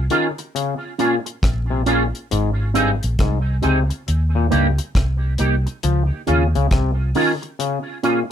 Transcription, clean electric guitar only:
0.10 C#4 F4 G#4
0.39 muted clean electric guitar stroke
0.98 C#4 F4 G#4
1.26 muted clean electric guitar stroke
1.86 C#4 F4 G#4
2.74 C4 D#4 G#4
3.62 C4 D#4 G#4
3.90 muted clean electric guitar stroke
4.50 A#3 D#4 G4
4.78 muted clean electric guitar stroke
5.39 A#3 D#4 G4
5.66 muted clean electric guitar stroke
6.27 C#4 F4 G#4
7.15 C#4 F4 G#4
7.42 muted clean electric guitar stroke
8.03 C#4 F4 G#4

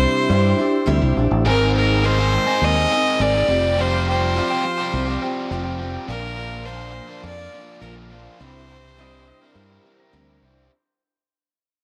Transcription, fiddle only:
Already playing: C5
1.47 A#4
1.77 A#4
2.05 C5
2.64 D#5
3.22 D5
3.81 C5
4.09 C5
6.09 A#4
6.66 C5
7.25 D5
7.81 A#4
8.10 C5

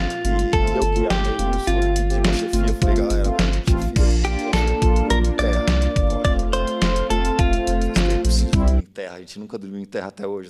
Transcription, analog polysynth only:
0.25 A3 C4 F4
0.53 A3 C4 F4
0.96 A3 C4 F4
1.39 A3 C4 F4
1.67 A3 C4 F4
2.10 A3 C4 G4
2.53 A3 C4 F4
2.82 A3 C4 F4
3.25 A3 C4 F4
3.67 A3 C4 F4
3.96 A#3 D4 F4
4.25 A#3 D4 F4
4.82 A#3 D4 F4
6.25 A3 C4 F4
6.53 A3 C4 F4
7.10 A3 C4 F4
8.53 G3 C4 E4

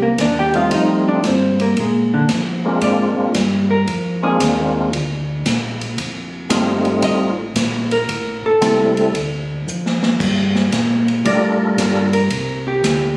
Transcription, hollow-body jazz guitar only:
0.02 A#3 A#4
0.21 D4 D5
0.39 G4 G5
0.56 F4 F5
0.74 D#4 D#5
1.08 D4 D5
1.27 C4 C5
1.61 A#3 A#4
1.80 G#3 G#4
2.13 D3 D4
2.84 D5
3.71 A#4
4.23 G#4
7.04 D#5
7.92 A#4
8.46 A4
11.27 D5
12.13 A#4
12.68 G4

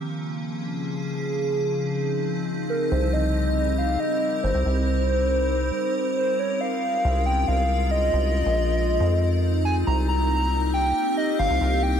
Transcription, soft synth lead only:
2.70 A#4
2.91 C5
3.13 D#5
3.78 F5
4.00 D#5
4.43 C5
6.17 C5
6.39 C#5
6.61 F5
7.26 G5
7.48 F5
7.91 D#5
9.65 G#5
9.87 A#5
10.08 A#5
10.74 G5
11.17 D#5
11.39 F5
11.83 G5

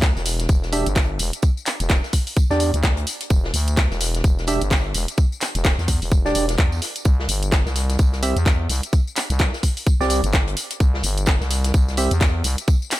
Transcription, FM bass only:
Already playing: D2
0.16 E1
0.49 E1
0.87 G1
1.19 E1
1.80 E1
2.50 E2
2.74 D2
3.30 E1
3.54 D2
3.91 E1
4.24 E1
4.61 G1
4.94 E1
5.55 E1
5.79 E2
6.02 E1
6.35 E1
6.59 E2
7.05 C2
7.29 G1
7.66 C2
7.99 C2
8.36 E2
8.69 C2
9.30 C2
10.00 C2
10.24 G1
10.80 C2
11.04 G1
11.41 C2
11.74 C2
12.11 E2
12.44 C2

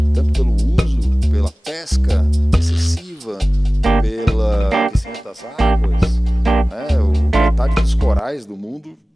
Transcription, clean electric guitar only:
3.84 A#3 D4 G4
4.54 muted clean electric guitar stroke
4.72 A#3 D4 G4
5.59 A#3 D4 G4
5.84 muted clean electric guitar stroke
6.46 A#3 D4 G4
7.33 A3 D4 F4
8.01 muted clean electric guitar stroke

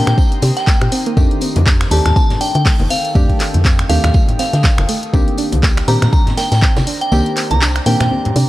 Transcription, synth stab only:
Already playing: D#3 A#3 C4 D4 G4
1.16 D#3 A3 C4 D4 G4
1.91 D#3 A3 C4 D4 G4
3.14 D#3 A3 C4 D4 G4
3.89 D#3 A3 C4 D4 G4
5.13 D#3 A#3 C4 D4 G4
5.87 D#3 A#3 C4 D4 G4
7.11 D#3 A#3 C4 D4 G4
7.86 D#3 A#3 C4 D4 G4

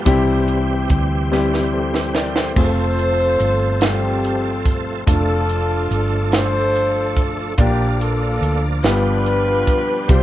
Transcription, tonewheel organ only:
0.05 D#3 G3 C4 G4
0.12 E3
2.57 F3 A3 C4 A4
5.07 F3 A3 D4 A4
7.59 F3 A#3 D4 A4
7.67 D5
8.82 F3 B3 D4 G4
10.07 F3 G3 C4 G4

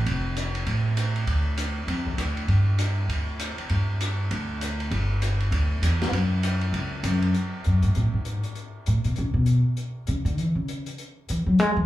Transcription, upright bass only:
0.06 F1
0.66 A1
1.27 D2
1.87 F2
2.17 D2
2.48 G2
3.08 D2
3.58 muted upright bass stroke
3.70 G2
4.31 D2
4.91 G1
5.51 D2
5.82 E2
6.11 F#2
6.72 C#2
7.03 F#2
7.66 F#2
7.83 G#2
7.97 A2
8.14 G#2
8.88 A2
9.05 B2
9.18 C#3
9.34 B2
10.08 C#3
10.25 D3
10.39 E3
10.55 C#3
11.30 E3
11.46 F#3
11.60 G#3
11.77 E3

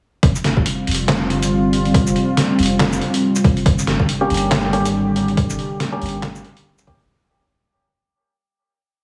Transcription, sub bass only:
0.23 F1
0.87 F1
1.30 G1
2.59 F1
3.66 G1
4.30 G1
4.73 G#1
6.02 G1
6.87 G#1

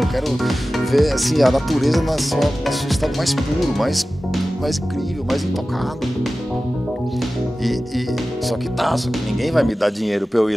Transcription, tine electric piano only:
0.02 G#3 B3 D#4 F#4 A#4
0.39 G#3 B3 D#4 F#4 A#4
0.74 G#3 B3 D#4 F#4 A#4
1.11 G#3 B3 D#4 F#4 A#4
1.59 G#3 B3 D#4 F#4 A#4
1.94 G#3 B3 C#4 F4 B4
2.31 G#3 B3 C#4 F4 B4
2.66 G#3 B3 C#4 F4 B4
3.04 G#3 B3 C#4 F4 B4
3.51 G#3 B3 C#4 F4 B4
3.86 F#3 A#3 C#4 F4 A#4
4.23 F#3 A#3 C#4 A#4 F5
4.58 F#3 A#3 C#4 F4 A#4
4.95 F#3 A#3 C#4 F4 A#4
5.43 F#3 A#3 C#4 F4 A#4
5.78 G#3 B3 D#4 F#4 B4
6.15 G#3 B3 D#4 F#4
6.50 G#3 B3 D#4 F#4 B4
6.87 G#3 B3 D#4 F#4 B4
7.35 G#3 B3 D#4 F#4 B4
7.70 G#3 B3 D#4 F#4 A#4
8.07 G#3 B3 D#4 F#4 A#4
8.42 G#3 B3 D#4 F#4 A#4
8.80 G#3 B3 D#4 F#4 A#4
9.27 G#3 B3 D#4 F#4 A#4
9.62 G#3 B3 C#4 F4 B4

